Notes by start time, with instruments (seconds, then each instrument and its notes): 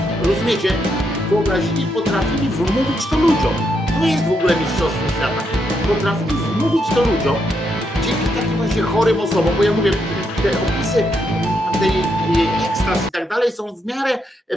0.09 picked electric bass A1, distorted electric guitar A2 E3, lead electric guitar D5
0.24 picked electric bass A1, distorted electric guitar A2 E3 A3, lead electric guitar C5, kick, ride
0.40 lead electric guitar A4
0.55 lead electric guitar G4, muted distorted electric guitar stroke, ride
0.70 picked electric bass B1, distorted electric guitar B2 F#3 B3, lead electric guitar E4, kick
0.84 lead electric guitar D4, snare, ride
1.00 picked electric bass A1, distorted electric guitar A2 E3, kick
1.15 picked electric bass A1, distorted electric guitar A2 E3, lead electric guitar E4, ride
1.45 picked electric bass A1, distorted electric guitar A2 E3, kick, ride
1.61 picked electric bass A1, distorted electric guitar A2 E3
1.76 ride
2.06 picked electric bass A1, distorted electric guitar A2 E3, snare, ride
2.21 picked electric bass D2, distorted electric guitar D3 A3, kick
2.36 picked electric bass A1, distorted electric guitar A2 E3, snare, ride
2.52 picked electric bass A1, distorted electric guitar A2 E3
2.65 picked electric bass A1, distorted electric guitar A2 E3 A3, lead electric guitar C6, kick, ride
2.96 lead electric guitar D6, muted distorted electric guitar stroke, muted picked electric bass stroke, ride
3.12 picked electric bass B1, distorted electric guitar B2 F#3 B3, lead electric guitar C6, kick
3.28 lead electric guitar A5, snare, ride
3.42 picked electric bass A1, distorted electric guitar A2 E3, lead electric guitar C6, kick
3.57 picked electric bass A1, distorted electric guitar A2 E3, lead electric guitar A5, ride
3.75 lead electric guitar G5
3.87 picked electric bass A1, distorted electric guitar A2 E3, lead electric guitar A5, kick, ride
4.02 picked electric bass A1, distorted electric guitar A2 E3, lead electric guitar G5
4.18 lead electric guitar E5, ride
4.47 picked electric bass B1, distorted electric guitar B2 F#3 B3, lead electric guitar A4, snare, ride
4.78 picked electric bass C2, distorted electric guitar C3 G3, kick, snare, ride
4.93 picked electric bass B1, distorted electric guitar B2 F#3
5.08 picked electric bass A1, distorted electric guitar A2 E3 A3, tonewheel organ A3 E4 B4, kick, ride
5.40 muted distorted electric guitar stroke, ride
5.54 picked electric bass B1, distorted electric guitar B2 F#3 B3, kick
5.70 snare, ride
5.84 picked electric bass A1, distorted electric guitar A2 E3, kick
6.00 picked electric bass A1, distorted electric guitar A2 E3, ride
6.29 picked electric bass A1, distorted electric guitar A2 E3, lead electric guitar D6, kick, ride
6.45 picked electric bass A1, distorted electric guitar A2 E3
6.60 lead electric guitar C6, ride
6.77 lead electric guitar A5
6.89 picked electric bass A1, distorted electric guitar A2 E3, lead electric guitar G5, snare, ride
7.05 picked electric bass D2, distorted electric guitar D3 A3, lead electric guitar E5, kick
7.20 picked electric bass A1, distorted electric guitar A2 E3, lead electric guitar D#5, snare, ride
7.35 picked electric bass A1, distorted electric guitar A2 E3, lead electric guitar D5
7.50 picked electric bass A1, distorted electric guitar A2 E3 A3, lead electric guitar C5, kick, ride
7.65 lead electric guitar A4
7.81 lead electric guitar G4, muted distorted electric guitar stroke, ride
7.95 picked electric bass B1, distorted electric guitar B2 F#3 B3, lead electric guitar E4, kick
8.11 lead electric guitar E4, snare, ride
8.26 picked electric bass A1, distorted electric guitar A2 E3, kick
8.41 picked electric bass A1, distorted electric guitar A2 E3, ride
8.71 picked electric bass A1, distorted electric guitar A2 E3, kick, ride
8.86 picked electric bass A1, distorted electric guitar A2 E3
9.02 ride
9.31 picked electric bass A1, distorted electric guitar A2 E3, snare, ride
9.46 picked electric bass D2, distorted electric guitar D3 A3, kick
9.61 picked electric bass A1, distorted electric guitar A2 E3, snare, ride
9.76 picked electric bass A1, distorted electric guitar A2 E3
9.92 picked electric bass A1, distorted electric guitar A2 E3 A3, kick, ride
10.23 muted distorted electric guitar stroke, ride
10.37 picked electric bass B1, distorted electric guitar B2 F#3 B3, kick
10.53 lead electric guitar E5, snare, ride
10.67 picked electric bass A1, distorted electric guitar A2 E3, lead electric guitar G5, kick
10.83 picked electric bass A1, distorted electric guitar A2 E3, lead electric guitar E5, ride
11.13 picked electric bass A1, distorted electric guitar A2 E3, lead electric guitar G5, kick, ride
11.28 picked electric bass A1, distorted electric guitar A2 E3
11.43 lead electric guitar A5, ride
11.74 picked electric bass A1, distorted electric guitar A2 E3, snare, ride
11.89 picked electric bass D2, distorted electric guitar D3 A3, kick
12.04 picked electric bass A1, distorted electric guitar A2 E3, ride
12.19 picked electric bass A1, distorted electric guitar A2 E3
12.34 picked electric bass A1, distorted electric guitar A2 E3 A3, kick, ride
12.64 muted distorted electric guitar stroke, ride
12.80 picked electric bass B1, distorted electric guitar B2 F#3 B3, kick
12.94 snare, ride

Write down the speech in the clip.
rozumiecie, wyobrazili, potrafili wmówić to ludziom. To jest w ogóle mistrzostwo świata. Potrafili wmówić to ludziom dzięki takim właśnie chorym osobom, bo ja mówię, te opisy tej jej ekstaz i tak dalej są w miarę